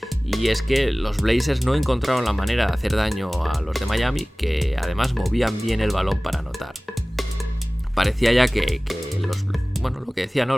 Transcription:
0.03 cross-stick medium
0.12 0.96 A1 loud
0.12 kick medium
0.12 closed hi-hat medium
0.33 snare loud
0.33 closed hi-hat medium
0.46 closed hi-hat medium
0.55 cross-stick medium
0.55 closed hi-hat medium
0.76 closed hi-hat medium
0.97 1.17 E1 loud
1.19 2.03 C2 loud
1.19 kick loud
1.19 closed hi-hat medium
1.40 cross-stick medium
1.40 closed hi-hat soft
1.62 closed hi-hat medium
1.74 cross-stick medium
1.83 kick medium
1.83 closed hi-hat medium
2.04 snare loud
2.04 closed hi-hat medium
2.17 closed hi-hat medium
2.26 3.10 C2 loud
2.26 closed hi-hat soft
2.38 cross-stick medium
2.47 closed hi-hat medium
2.69 kick loud
2.69 cross-stick medium
2.90 kick loud
2.90 closed hi-hat medium
3.11 cross-stick medium
3.11 closed hi-hat soft
3.33 4.17 C2 loud
3.33 closed hi-hat medium
3.45 cross-stick medium
3.54 kick medium
3.54 closed hi-hat soft
3.76 snare loud
3.76 closed hi-hat medium
3.88 closed hi-hat medium
3.97 cross-stick medium
3.97 closed hi-hat soft
4.19 closed hi-hat medium
4.40 4.60 C2 loud
4.61 5.46 A1 medium
4.61 kick loud
4.61 closed hi-hat medium
4.83 cross-stick medium
4.83 closed hi-hat soft
5.04 closed hi-hat medium
5.17 cross-stick medium
5.26 kick medium
5.26 closed hi-hat medium
5.47 snare loud
5.47 closed hi-hat medium
5.60 closed hi-hat medium
5.69 6.53 A1 loud
5.69 closed hi-hat medium
5.81 cross-stick medium
5.90 closed hi-hat medium
6.11 kick loud
6.11 cross-stick medium
6.33 kick loud
6.33 closed hi-hat medium
6.54 cross-stick medium
6.54 closed hi-hat soft
6.76 closed hi-hat medium
6.88 cross-stick medium
6.97 7.82 A1 loud
6.97 kick medium
6.97 closed hi-hat medium
7.19 snare loud
7.19 closed hi-hat medium
7.31 closed hi-hat medium
7.40 cross-stick medium
7.40 closed hi-hat medium
7.62 closed hi-hat medium
7.83 8.03 E1 medium
8.04 8.89 G1 loud
8.04 kick loud
8.04 closed hi-hat medium
8.26 cross-stick soft
8.26 closed hi-hat medium
8.47 closed hi-hat medium
8.60 cross-stick medium
8.69 kick medium
8.69 closed hi-hat medium
8.90 snare loud
8.90 closed hi-hat medium
9.03 closed hi-hat medium
9.11 9.94 G2 loud
9.11 closed hi-hat medium
9.24 cross-stick medium
9.33 closed hi-hat medium
9.54 kick loud
9.54 cross-stick medium
9.76 kick loud
9.76 closed hi-hat medium

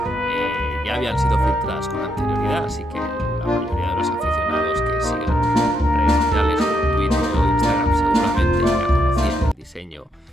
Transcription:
0.05 0.40 G1 medium
0.05 0.82 B4 loud
0.34 0.45 G3 medium
0.34 0.46 B3 soft
0.34 0.46 D4 medium
0.59 0.93 D2 medium
0.85 0.98 G3 soft
0.85 0.99 B3 soft
0.85 0.99 D4 medium
0.85 1.09 B4 medium
1.10 1.46 C2 medium
1.10 1.60 A#4 medium
1.39 1.50 G3 medium
1.39 1.51 C4 soft
1.39 1.51 D#4 medium
1.64 1.98 G2 medium
1.64 2.10 G4 medium
1.92 2.03 G3 medium
1.92 2.03 C4 soft
1.92 2.03 D#4 medium
2.09 2.17 A#4 soft
2.16 2.50 G#1 medium
2.16 2.67 G#4 medium
2.42 2.54 G#3 medium
2.42 2.54 C4 medium
2.42 2.54 D#4 medium
2.68 3.02 D#2 medium
2.93 3.05 G#3 medium
2.93 3.05 C4 soft
2.93 3.06 D#4 medium
2.93 3.42 C5 medium
3.20 3.53 A#1 medium
3.45 3.56 A#3 medium
3.45 3.56 D4 medium
3.45 3.57 F4 medium
3.68 4.05 F2 medium
3.68 4.22 A#4 medium
3.96 4.08 A#3 medium
3.96 4.08 D4 soft
3.96 4.08 F4 medium
4.20 4.57 D#2 medium
4.20 4.49 D#5 loud
4.47 4.59 A#3 medium
4.47 4.60 D#4 medium
4.47 4.60 G4 medium
4.51 5.06 G4 medium
4.51 5.06 D#5 medium
4.76 5.09 A#1 medium
5.02 5.13 A#3 medium
5.02 5.14 D#4 soft
5.02 5.29 D#4 medium
5.02 5.14 G4 medium
5.02 5.31 C5 medium
5.27 5.62 A#1 medium
5.27 5.73 D4 medium
5.27 5.73 A#4 loud
5.27 kick medium
5.42 snare soft
5.54 5.66 A#3 medium
5.54 5.66 D4 medium
5.54 5.66 F4 medium
5.54 snare medium
5.73 5.83 D#4 medium
5.73 5.83 C5 medium
5.80 6.14 D2 medium
5.80 6.34 D4 medium
5.80 6.33 A#4 medium
5.80 kick medium
6.05 6.17 A#3 soft
6.05 6.17 D4 soft
6.05 6.18 F4 medium
6.05 snare medium
6.20 snare medium
6.32 6.65 D#2 medium
6.32 6.62 D#4 medium
6.32 6.61 A4 loud
6.32 kick medium
6.55 6.68 A#3 medium
6.55 6.68 D#4 medium
6.55 6.68 G4 medium
6.59 7.11 G4 medium
6.59 7.08 D#5 medium
6.59 snare medium
6.83 7.16 C2 medium
6.83 kick medium
7.09 7.20 A#3 medium
7.09 7.21 D#4 medium
7.09 7.36 D#4 medium
7.09 7.21 G4 medium
7.09 7.34 C5 medium
7.09 snare medium
7.22 snare medium
7.33 7.68 A#1 medium
7.33 7.86 D4 medium
7.33 7.84 A#4 loud
7.33 kick medium
7.61 7.72 A#3 medium
7.61 7.72 D4 medium
7.61 7.73 F4 medium
7.61 snare medium
7.85 8.20 G1 medium
7.85 8.34 D4 medium
7.85 8.33 A#4 medium
7.85 kick medium
8.13 8.24 A#3 medium
8.13 8.24 D4 medium
8.13 8.24 F4 medium
8.13 snare medium
8.25 snare soft
8.34 8.71 F1 medium
8.34 8.65 C5 loud
8.34 kick medium
8.39 8.65 F4 medium
8.52 snare soft
8.62 8.74 A3 medium
8.62 8.74 C4 soft
8.62 8.74 F4 medium
8.62 9.18 F4 medium
8.62 9.19 D5 medium
8.62 snare medium
8.89 9.23 C2 medium
8.89 kick medium
9.14 9.26 A3 medium
9.14 9.26 C4 soft
9.14 9.44 D#4 medium
9.14 9.27 F4 medium
9.14 9.44 C5 medium
9.14 snare medium
9.29 snare medium
9.41 9.52 A#1 medium
9.41 9.52 D4 medium
9.41 9.52 A#4 medium
9.41 kick medium

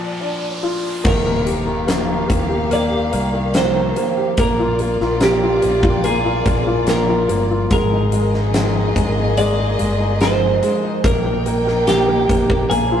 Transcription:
0.00 1.01 A#2 medium
0.00 1.01 F3 soft
0.00 0.60 D5 medium
0.00 riser medium
0.21 1.02 D4 soft
0.63 1.03 F4 soft
1.04 2.26 D#2 medium
1.04 1.65 D#3 medium
1.04 4.34 A#3 medium
1.04 4.34 G4 medium
1.04 2.73 A#4 medium
1.04 4.34 F5 medium
1.04 kick loud
1.04 crash medium
1.04 impact medium
1.26 1.86 A#3 soft
1.46 2.47 G4 soft
1.46 closed hi-hat medium
1.66 2.06 D#3 medium
1.87 2.26 A#3 medium
1.87 snare loud
1.87 closed hi-hat medium
2.08 3.32 D#3 medium
2.27 3.09 D#2 medium
2.27 2.69 A#3 soft
2.27 kick medium
2.27 closed hi-hat medium
2.49 2.89 G4 medium
2.70 3.11 A#3 medium
2.70 3.57 D5 medium
2.70 closed hi-hat medium
2.91 4.16 G4 soft
3.12 3.93 C2 medium
3.12 3.53 A#3 medium
3.12 closed hi-hat medium
3.34 3.74 D#3 soft
3.54 3.95 A#3 medium
3.54 4.39 C5 medium
3.54 snare loud
3.54 closed hi-hat medium
3.75 4.36 D#3 medium
3.96 4.37 A#3 medium
3.96 closed hi-hat medium
4.17 4.37 G4 soft
4.37 4.97 A#1 medium
4.37 4.79 A#3 medium
4.37 7.68 A#3 medium
4.37 7.68 F4 medium
4.37 5.25 A#4 medium
4.37 7.68 D5 medium
4.37 kick loud
4.37 closed hi-hat medium
4.59 5.00 F4 soft
4.79 5.20 A#3 soft
4.79 closed hi-hat medium
5.00 5.59 A#1 medium
5.00 5.41 F4 medium
5.00 snare soft
5.20 5.61 A#3 medium
5.20 6.04 G4 medium
5.20 snare loud
5.20 closed hi-hat medium
5.43 5.82 F4 medium
5.62 6.43 A#1 medium
5.62 6.02 A#3 medium
5.62 closed hi-hat medium
5.83 6.23 F4 medium
5.83 kick loud
6.04 6.44 A#3 medium
6.04 6.84 G#4 medium
6.04 closed hi-hat medium
6.25 6.65 F4 medium
6.46 7.25 A#1 medium
6.46 6.86 A#3 medium
6.46 kick medium
6.46 closed hi-hat medium
6.67 7.07 F4 medium
6.87 7.27 A#3 medium
6.87 7.48 A#4 medium
6.87 snare loud
6.87 closed hi-hat medium
7.09 7.49 F4 soft
7.29 7.68 G1 medium
7.29 7.70 A#3 medium
7.29 closed hi-hat medium
7.51 7.71 F4 medium
7.70 8.92 G#1 loud
7.70 8.11 G#3 medium
7.70 11.01 A#3 medium
7.70 11.01 G#4 medium
7.70 9.37 A#4 medium
7.70 11.01 D#5 medium
7.70 kick loud
7.70 closed hi-hat medium
7.92 8.33 D#4 soft
8.12 8.53 G#3 medium
8.12 closed hi-hat medium
8.34 8.74 D#4 medium
8.34 snare soft
8.54 8.95 G#3 medium
8.54 snare loud
8.54 closed hi-hat medium
8.76 9.16 D#4 medium
8.96 9.76 G#1 medium
8.96 9.36 G#3 soft
8.96 kick medium
8.96 closed hi-hat medium
9.18 9.58 D#4 medium
9.37 9.78 G#3 medium
9.37 10.21 D5 medium
9.37 closed hi-hat medium
9.59 9.99 D#4 medium
9.79 10.59 G1 medium
9.79 10.19 G#3 medium
9.79 closed hi-hat medium
10.00 10.41 D#4 soft
10.20 10.61 G#3 medium
10.20 11.04 C5 medium
10.20 snare medium
10.20 closed hi-hat medium
10.42 10.83 D#4 medium
10.63 11.03 G#3 medium
10.63 closed hi-hat medium
10.84 11.04 D#4 medium
11.04 12.25 A#1 loud
11.04 11.24 A#3 medium
11.04 12.68 D#4 medium
11.04 11.84 A#4 medium
11.04 12.69 A#4 medium
11.04 12.69 G5 medium
11.04 kick loud
11.04 closed hi-hat medium
11.25 11.44 A#3 soft
11.46 11.66 A#3 medium
11.46 closed hi-hat medium
11.67 11.86 A#3 medium
11.67 snare soft
11.87 12.07 A#3 medium
11.87 12.67 G4 medium
11.87 snare loud
11.87 closed hi-hat medium
12.08 12.28 A#3 medium
12.29 12.69 A#1 medium
12.29 12.48 A#3 medium
12.29 kick medium
12.29 closed hi-hat medium
12.50 12.68 A#3 medium
12.50 kick medium
12.70 13.00 A#1 loud
12.70 13.00 A#3 medium
12.70 13.00 D4 medium
12.70 13.00 G#4 medium
12.70 13.00 C5 medium
12.70 13.00 F5 medium
12.70 closed hi-hat medium
12.92 13.00 F4 medium

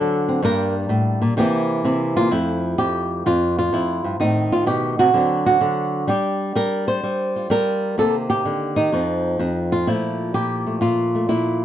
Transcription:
0.00 0.40 D3 medium
0.00 0.40 F#3 medium
0.00 0.27 C4 medium
0.00 0.41 D4 medium
0.00 0.43 A4 loud
0.29 0.41 C4 medium
0.42 0.89 G2 medium
0.42 1.35 G3 medium
0.42 1.35 A#3 medium
0.42 1.35 D4 medium
0.42 0.75 A#4 loud
0.89 1.21 A2 medium
1.22 1.36 A#2 medium
1.37 1.83 C3 medium
1.37 2.29 E3 medium
1.37 2.16 A#3 medium
1.37 1.84 E4 medium
1.37 2.16 G4 medium
1.85 2.29 C3 medium
1.85 2.29 E4 medium
2.17 2.29 A#3 medium
2.17 2.31 F4 loud
2.31 2.77 F2 medium
2.31 4.18 F3 soft
2.31 4.19 A3 soft
2.31 3.25 E4 medium
2.78 3.25 F2 medium
2.78 3.25 G4 medium
3.26 3.71 F2 medium
3.26 3.57 F4 medium
3.59 4.20 F4 medium
3.73 4.04 F2 medium
3.73 4.20 E4 medium
4.04 4.19 G2 medium
4.20 5.12 A2 medium
4.20 5.14 D#3 soft
4.20 5.13 C4 soft
4.20 4.99 D#4 medium
4.52 4.67 F4 medium
4.66 4.98 B2 medium
4.66 4.99 G4 medium
4.99 5.13 C3 medium
4.99 5.45 F#4 medium
5.13 5.60 D3 medium
5.13 6.07 F#3 soft
5.13 6.07 C4 soft
5.13 6.07 D4 soft
5.46 6.09 F#4 medium
5.61 6.07 D3 medium
6.08 6.54 G3 medium
6.08 7.96 D4 soft
6.08 7.04 G4 loud
6.55 7.02 G3 medium
6.55 6.87 A#4 loud
6.88 7.50 C5 loud
7.03 7.49 G3 medium
7.36 7.96 F4 soft
7.50 7.96 G3 medium
7.50 7.98 A#4 loud
7.98 8.45 C3 medium
7.98 8.76 D#3 soft
7.98 8.91 A#3 soft
7.98 8.75 D#4 soft
7.98 8.14 A4 loud
8.30 8.92 G4 loud
8.45 8.77 D3 medium
8.76 8.92 D#3 medium
8.76 9.87 D#4 medium
8.92 9.38 F2 medium
8.92 9.88 F3 soft
8.92 9.39 C4 soft
9.39 9.87 F2 medium
9.39 9.85 C4 soft
9.72 9.87 F4 medium
9.87 10.34 A#2 medium
9.87 11.64 F3 soft
9.87 10.65 A3 soft
9.87 10.82 E4 medium
10.34 10.80 A#2 medium
10.34 10.81 G4 medium
10.67 11.14 A3 soft
10.81 11.28 A#2 medium
10.81 11.64 F4 medium
11.15 11.64 A3 soft
11.29 11.64 A#2 medium
11.29 11.64 E4 medium

